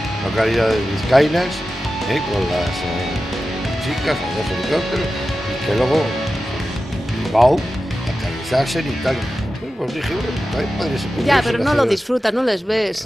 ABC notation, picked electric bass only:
X:1
M:4/4
L:1/8
Q:1/4=183
K:F#dor
V:1 name="Picked electric bass" clef=bass
C,,, C,,, C,,,2 C,,, C,,, E,,, F,,, | F,,, F,,, F,,,2 F,,, F,,, F,,, C,, | F,,, F,,, F,,,2 F,,, F,,, E,,, E,,, | F,,, F,,, F,,,2 F,,, F,,, F,,, C,, |
F,,, F,,, B,,,2 A,,, =D,, C,,, C,,, | F,,, F,,, F,,, A,,, F,,, F,,, F,,, F,,, | B,,, A,,, E,,2 F,,,2 =D,, E,, | C,,, C,,, z3 D,,, E,,, C,,,- |
C,,,4 C,,, E,,, z C,,, |]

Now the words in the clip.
localidades vizcaínas eh, con las eh, chicas o dos helicópteros y que luego en Bilbao aterrizasen y tal. Bueno, pues dije, bueno, pues también podría ser curioso. Ya, pero no lo disfrutas, no les ves.